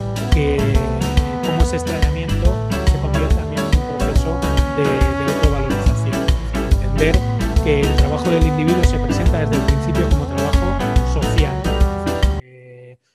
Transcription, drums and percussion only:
0.16 closed hi-hat loud
0.32 kick loud
0.32 cross-stick loud
0.32 closed hi-hat medium
0.59 closed hi-hat medium
0.75 kick loud
0.75 closed hi-hat medium
1.02 closed hi-hat loud
1.17 kick loud
1.17 cross-stick loud
1.17 closed hi-hat medium
1.43 closed hi-hat medium
1.60 kick loud
1.60 closed hi-hat medium
1.87 closed hi-hat loud
2.02 kick loud
2.02 cross-stick loud
2.02 closed hi-hat medium
2.29 closed hi-hat medium
2.45 kick loud
2.45 closed hi-hat medium
2.72 closed hi-hat loud
2.87 kick loud
2.87 cross-stick loud
2.87 closed hi-hat medium
3.14 closed hi-hat medium
3.30 kick loud
3.30 closed hi-hat medium
3.57 closed hi-hat loud
3.73 kick loud
3.73 cross-stick loud
3.73 closed hi-hat medium
4.00 closed hi-hat medium
4.15 kick loud
4.15 closed hi-hat medium
4.42 closed hi-hat loud
4.57 kick loud
4.57 cross-stick loud
4.57 closed hi-hat medium
4.84 closed hi-hat medium
5.01 kick loud
5.01 closed hi-hat medium
5.28 closed hi-hat loud
5.43 kick loud
5.43 cross-stick loud
5.43 closed hi-hat medium
5.70 closed hi-hat medium
5.86 kick loud
5.86 closed hi-hat medium
6.13 closed hi-hat loud
6.28 kick loud
6.28 cross-stick loud
6.28 closed hi-hat medium
6.55 closed hi-hat medium
6.71 kick loud
6.71 closed hi-hat medium
6.98 closed hi-hat loud
7.14 kick loud
7.14 cross-stick loud
7.14 closed hi-hat medium
7.41 closed hi-hat medium
7.56 kick loud
7.56 closed hi-hat medium
7.83 closed hi-hat loud
7.98 kick loud
7.98 cross-stick loud
7.98 closed hi-hat medium
8.25 closed hi-hat medium
8.41 kick medium
8.41 closed hi-hat medium
8.68 closed hi-hat medium
8.83 kick loud
8.83 cross-stick loud
8.83 closed hi-hat medium
9.10 open hi-hat medium
9.26 kick loud
9.26 closed hi-hat medium
9.53 closed hi-hat medium
9.68 kick loud
9.68 cross-stick loud
9.68 closed hi-hat medium
9.95 closed hi-hat medium
10.11 kick loud
10.11 closed hi-hat medium
10.38 closed hi-hat loud
10.53 kick loud
10.53 cross-stick loud
10.53 closed hi-hat medium
10.80 closed hi-hat medium
10.96 kick loud
10.96 closed hi-hat medium
11.22 closed hi-hat loud
11.38 kick loud
11.38 cross-stick loud
11.38 closed hi-hat medium
11.64 closed hi-hat medium
11.80 kick loud
11.80 closed hi-hat medium
12.07 closed hi-hat loud
12.23 kick loud
12.23 cross-stick loud
12.23 closed hi-hat medium

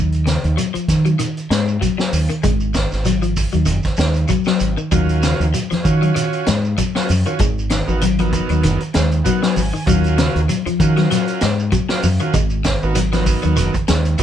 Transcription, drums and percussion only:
0.12 closed hi-hat soft
0.12 shekere soft
0.26 snare medium
0.26 closed hi-hat soft
0.26 shekere medium
0.44 closed hi-hat soft
0.44 shekere soft
0.58 closed hi-hat medium
0.58 shekere medium
0.75 closed hi-hat soft
0.75 shekere soft
0.88 kick medium
0.88 snare soft
0.88 closed hi-hat soft
0.88 shekere medium
1.05 closed hi-hat soft
1.05 shekere soft
1.19 closed hi-hat medium
1.19 shekere medium
1.37 closed hi-hat soft
1.37 shekere soft
1.51 snare medium
1.51 closed hi-hat medium
1.51 shekere medium
1.68 shekere soft
1.82 kick medium
1.82 closed hi-hat medium
1.82 shekere medium
1.99 snare medium
1.99 shekere soft
2.13 open hi-hat medium
2.13 shekere medium
2.30 closed hi-hat soft
2.30 shekere soft
2.43 kick medium
2.43 closed hi-hat medium
2.43 shekere medium
2.60 shekere soft
2.74 kick medium
2.74 snare medium
2.74 closed hi-hat soft
2.74 shekere medium
2.92 snare soft
2.92 shekere soft
3.05 closed hi-hat medium
3.05 shekere medium
3.22 closed hi-hat soft
3.22 shekere soft
3.36 kick medium
3.36 open hi-hat medium
3.36 shekere medium
3.53 closed hi-hat soft
3.53 shekere soft
3.65 closed hi-hat medium
3.65 shekere medium
3.83 kick medium
3.83 snare soft
3.83 closed hi-hat soft
3.83 shekere soft
3.97 snare medium
3.97 closed hi-hat soft
3.97 shekere medium
4.14 closed hi-hat soft
4.14 shekere soft
4.28 kick medium
4.28 closed hi-hat medium
4.28 shekere medium
4.45 snare medium
4.45 shekere soft
4.60 closed hi-hat soft
4.60 shekere medium
4.78 shekere soft
4.92 kick medium
4.92 closed hi-hat medium
4.92 shekere medium
5.09 closed hi-hat soft
5.09 shekere soft
5.23 snare medium
5.23 closed hi-hat soft
5.23 high conga medium
5.23 shekere medium
5.41 closed hi-hat soft
5.41 high conga medium
5.41 shekere soft
5.54 closed hi-hat medium
5.54 high conga soft
5.54 shekere medium
5.71 snare soft
5.71 closed hi-hat soft
5.71 high conga medium
5.71 shekere soft
5.85 kick medium
5.85 closed hi-hat soft
5.85 shekere medium
6.03 closed hi-hat soft
6.03 shekere soft
6.16 closed hi-hat medium
6.16 high conga soft
6.16 shekere medium
6.33 closed hi-hat soft
6.33 shekere soft
6.46 snare medium
6.46 closed hi-hat medium
6.46 high conga medium
6.46 shekere medium
6.65 shekere soft
6.77 kick medium
6.77 closed hi-hat medium
6.77 shekere medium
6.95 snare medium
6.95 shekere soft
7.09 open hi-hat medium
7.09 high conga medium
7.09 shekere medium
7.26 closed hi-hat soft
7.26 shekere soft
7.39 kick medium
7.39 closed hi-hat medium
7.39 high conga soft
7.39 shekere medium
7.59 shekere soft
7.70 snare medium
7.70 closed hi-hat medium
7.70 high conga medium
7.70 shekere medium
7.88 high conga medium
7.88 shekere soft
8.01 closed hi-hat medium
8.01 high conga soft
8.01 shekere medium
8.19 closed hi-hat soft
8.19 high conga medium
8.19 shekere soft
8.33 kick medium
8.33 closed hi-hat soft
8.33 shekere medium
8.49 closed hi-hat soft
8.49 shekere soft
8.63 closed hi-hat medium
8.63 high conga soft
8.63 shekere medium
8.80 closed hi-hat soft
8.80 shekere soft
8.94 snare medium
8.94 closed hi-hat medium
8.94 high conga medium
8.94 shekere medium
9.11 closed hi-hat soft
9.11 shekere soft
9.26 kick medium
9.26 closed hi-hat medium
9.26 shekere medium
9.43 snare medium
9.43 shekere soft
9.56 open hi-hat soft
9.56 high conga medium
9.56 shekere medium
9.75 shekere soft
9.87 kick medium
9.87 closed hi-hat medium
9.87 shekere medium
10.04 closed hi-hat soft
10.04 shekere soft
10.18 snare medium
10.18 closed hi-hat soft
10.18 high conga medium
10.18 shekere medium
10.36 closed hi-hat soft
10.36 shekere soft
10.49 closed hi-hat medium
10.49 high conga soft
10.49 shekere medium
10.66 closed hi-hat soft
10.66 high conga medium
10.66 shekere soft
10.80 kick medium
10.80 closed hi-hat soft
10.80 shekere medium
10.97 snare soft
10.97 closed hi-hat soft
10.97 shekere soft
11.11 snare soft
11.11 closed hi-hat medium
11.11 shekere medium
11.28 closed hi-hat soft
11.28 shekere soft
11.41 snare medium
11.41 closed hi-hat medium
11.41 high conga medium
11.41 shekere medium
11.60 shekere soft
11.72 kick medium
11.72 closed hi-hat medium
11.72 shekere medium
11.89 snare medium
11.89 shekere soft
12.02 open hi-hat medium
12.02 high conga medium
12.02 shekere medium
12.20 closed hi-hat soft
12.20 shekere soft
12.33 kick medium
12.33 closed hi-hat medium
12.33 shekere medium
12.50 shekere soft
12.64 kick medium
12.64 snare medium
12.64 closed hi-hat soft
12.64 high conga medium
12.64 shekere medium
12.82 shekere soft
12.95 closed hi-hat medium
12.95 high conga soft
12.95 shekere medium
13.13 snare soft
13.13 closed hi-hat soft
13.13 high conga medium
13.13 shekere soft
13.26 kick medium
13.26 open hi-hat medium
13.26 shekere medium
13.43 closed hi-hat soft
13.43 shekere soft
13.57 closed hi-hat medium
13.57 shekere medium
13.74 kick medium
13.74 closed hi-hat soft
13.74 shekere soft
13.88 snare medium
13.88 closed hi-hat medium
13.88 high conga medium
13.88 shekere medium
14.05 closed hi-hat soft
14.05 shekere soft
14.18 kick medium
14.18 closed hi-hat medium
14.18 shekere medium

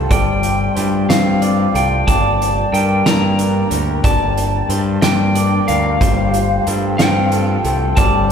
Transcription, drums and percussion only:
0.11 kick medium
0.11 closed hi-hat medium
0.43 closed hi-hat soft
0.77 closed hi-hat soft
1.10 snare medium
1.10 closed hi-hat medium
1.42 closed hi-hat soft
1.75 closed hi-hat soft
2.08 kick medium
2.08 closed hi-hat medium
2.42 closed hi-hat medium
2.74 closed hi-hat soft
3.06 snare medium
3.06 closed hi-hat medium
3.39 closed hi-hat medium
3.71 closed hi-hat medium
4.04 kick medium
4.04 closed hi-hat medium
4.37 closed hi-hat medium
4.70 closed hi-hat medium
5.02 snare medium
5.02 closed hi-hat medium
5.35 closed hi-hat medium
5.68 closed hi-hat soft
6.01 kick medium
6.01 closed hi-hat medium
6.34 closed hi-hat medium
6.67 closed hi-hat soft
6.99 snare medium
6.99 closed hi-hat medium
7.32 closed hi-hat medium
7.64 closed hi-hat soft
7.97 kick medium
7.97 closed hi-hat medium

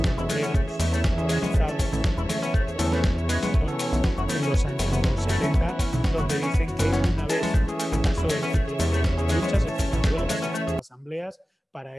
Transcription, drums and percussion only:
0.04 kick loud
0.04 snare loud
0.04 high conga medium
0.04 cabasa soft
0.04 shaker soft
0.18 cabasa soft
0.18 shaker soft
0.29 open hi-hat loud
0.29 high conga medium
0.29 low conga medium
0.29 cabasa medium
0.29 shaker medium
0.43 cabasa soft
0.43 shaker soft
0.54 kick loud
0.54 cabasa medium
0.54 shaker soft
0.68 shaker soft
0.80 open hi-hat loud
0.80 cabasa medium
0.80 shaker medium
0.93 cabasa soft
0.93 shaker soft
1.04 kick loud
1.04 snare loud
1.04 cabasa soft
1.04 shaker soft
1.18 shaker soft
1.29 open hi-hat loud
1.29 cabasa medium
1.29 shaker medium
1.43 high conga loud
1.43 cabasa soft
1.43 shaker soft
1.54 kick loud
1.54 cabasa medium
1.54 shaker soft
1.68 cabasa soft
1.68 shaker soft
1.79 kick medium
1.79 open hi-hat loud
1.79 cabasa medium
1.79 shaker medium
1.92 low conga medium
1.92 cabasa soft
1.92 shaker soft
2.04 kick loud
2.04 snare loud
2.04 high conga medium
2.04 cabasa soft
2.04 shaker soft
2.18 cabasa soft
2.18 shaker soft
2.29 open hi-hat loud
2.29 high conga medium
2.29 low conga medium
2.29 cabasa medium
2.29 shaker medium
2.43 cabasa soft
2.43 shaker soft
2.54 kick loud
2.54 cabasa medium
2.54 shaker soft
2.68 shaker soft
2.79 open hi-hat loud
2.79 cabasa medium
2.79 shaker medium
2.92 snare soft
2.92 cabasa soft
2.92 shaker soft
3.04 kick loud
3.04 snare loud
3.04 cabasa soft
3.04 shaker soft
3.18 shaker soft
3.29 open hi-hat loud
3.29 cabasa medium
3.29 shaker medium
3.43 open hi-hat medium
3.43 high conga loud
3.43 cabasa soft
3.43 shaker soft
3.54 kick loud
3.54 cabasa soft
3.54 shaker soft
3.68 shaker soft
3.79 open hi-hat loud
3.79 cabasa loud
3.79 shaker medium
3.93 low conga medium
3.93 cabasa soft
3.93 shaker soft
4.03 kick loud
4.03 snare loud
4.03 high conga medium
4.03 cabasa medium
4.03 shaker soft
4.17 cabasa soft
4.17 shaker soft
4.28 open hi-hat loud
4.28 high conga medium
4.28 low conga medium
4.28 cabasa loud
4.28 shaker medium
4.42 cabasa soft
4.42 shaker soft
4.54 kick loud
4.54 cabasa soft
4.54 shaker soft
4.68 shaker soft
4.79 open hi-hat loud
4.79 cabasa medium
4.79 shaker medium
4.93 cabasa soft
4.93 shaker soft
5.04 kick loud
5.04 snare loud
5.04 cabasa soft
5.04 shaker soft
5.18 shaker soft
5.28 open hi-hat loud
5.28 cabasa medium
5.28 shaker medium
5.42 high conga medium
5.42 cabasa soft
5.42 shaker soft
5.54 kick loud
5.54 cabasa medium
5.54 shaker soft
5.68 shaker soft
5.79 kick medium
5.79 open hi-hat loud
5.79 cabasa medium
5.79 shaker medium
5.93 low conga medium
5.93 cabasa soft
5.93 shaker soft
6.04 kick loud
6.04 snare loud
6.04 high conga medium
6.04 cabasa medium
6.04 shaker soft
6.17 cabasa soft
6.17 shaker soft
6.29 open hi-hat loud
6.29 high conga medium
6.29 low conga medium
6.29 cabasa loud
6.29 shaker medium
6.42 cabasa soft
6.42 shaker soft
6.54 kick loud
6.54 cabasa medium
6.54 shaker soft
6.68 shaker soft
6.79 open hi-hat loud
6.79 cabasa medium
6.79 shaker medium
6.93 snare soft
6.93 cabasa soft
6.93 shaker soft
7.04 kick loud
7.04 snare loud
7.04 cabasa medium
7.04 shaker soft
7.18 shaker soft
7.29 open hi-hat loud
7.29 cabasa medium
7.29 shaker medium
7.43 open hi-hat medium
7.43 high conga medium
7.43 cabasa soft
7.43 shaker soft
7.54 kick loud
7.54 cabasa medium
7.54 shaker soft
7.68 shaker soft
7.80 open hi-hat loud
7.80 cabasa loud
7.80 shaker medium
7.92 low conga loud
7.92 cabasa soft
7.92 shaker soft
8.04 kick loud
8.04 snare loud
8.04 high conga medium
8.04 cabasa medium
8.04 shaker soft
8.18 cabasa soft
8.18 shaker soft
8.29 open hi-hat loud
8.29 high conga medium
8.29 low conga medium
8.29 cabasa loud
8.29 shaker medium
8.42 cabasa soft
8.42 shaker soft
8.53 kick loud
8.53 cabasa medium
8.53 shaker soft
8.69 shaker soft
8.79 open hi-hat loud
8.79 cabasa loud
8.79 shaker medium
8.92 cabasa soft
8.92 shaker soft
9.04 kick loud
9.04 snare loud
9.04 cabasa medium
9.04 shaker soft
9.19 shaker soft
9.29 open hi-hat loud
9.29 cabasa medium
9.29 shaker medium
9.42 high conga loud
9.42 cabasa soft
9.42 shaker soft
9.54 kick loud
9.54 cabasa medium
9.54 shaker soft
9.67 cabasa soft
9.67 shaker soft
9.78 kick medium
9.78 open hi-hat loud
9.78 cabasa loud
9.78 shaker medium
9.92 low conga loud
9.92 cabasa soft
9.92 shaker soft
10.03 kick loud
10.03 snare loud
10.03 high conga medium
10.03 cabasa medium
10.03 shaker soft
10.18 cabasa soft
10.18 shaker soft
10.29 open hi-hat loud
10.29 high conga medium
10.29 low conga medium
10.29 cabasa loud
10.29 shaker medium
10.42 cabasa soft
10.42 shaker soft
10.55 cabasa medium
10.55 shaker soft
10.68 cabasa soft
10.68 shaker soft

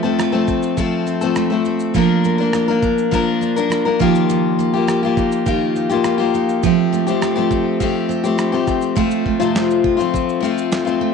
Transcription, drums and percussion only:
0.20 cross-stick loud
0.20 shaker medium
0.48 kick medium
0.48 shaker soft
0.63 shaker soft
0.77 kick medium
0.77 shaker medium
1.07 shaker soft
1.21 shaker medium
1.36 cross-stick medium
1.36 shaker medium
1.65 shaker soft
1.80 shaker soft
1.94 kick loud
1.94 shaker medium
2.24 shaker soft
2.53 cross-stick loud
2.53 shaker medium
2.83 kick medium
2.83 shaker soft
2.98 shaker medium
3.12 kick medium
3.12 shaker medium
3.42 shaker soft
3.57 shaker medium
3.71 cross-stick loud
3.71 shaker medium
4.00 kick loud
4.00 shaker soft
4.15 shaker soft
4.30 shaker medium
4.60 shaker soft
4.88 cross-stick loud
4.88 shaker medium
5.17 kick medium
5.17 shaker soft
5.32 shaker medium
5.46 kick medium
5.46 shaker medium
5.76 shaker soft
5.90 shaker medium
6.04 cross-stick loud
6.04 shaker medium
6.34 shaker soft
6.49 shaker soft
6.63 kick loud
6.63 shaker medium
6.93 shaker soft
7.07 shaker medium
7.22 cross-stick loud
7.22 shaker medium
7.51 kick medium
7.51 shaker soft
7.80 kick medium
7.80 shaker medium
8.10 shaker soft
8.24 shaker medium
8.38 cross-stick loud
8.38 shaker medium
8.67 kick medium
8.67 cross-stick soft
8.67 shaker soft
8.82 shaker soft
8.96 kick loud
8.96 shaker medium
9.11 shaker medium
9.26 kick medium
9.41 shaker medium
9.56 snare loud
9.56 shaker medium
9.70 shaker soft
9.84 kick loud
10.00 shaker soft
10.14 kick medium
10.14 shaker medium
10.29 shaker soft
10.44 shaker soft
10.58 shaker medium
10.72 snare loud
10.72 shaker medium
10.87 shaker medium

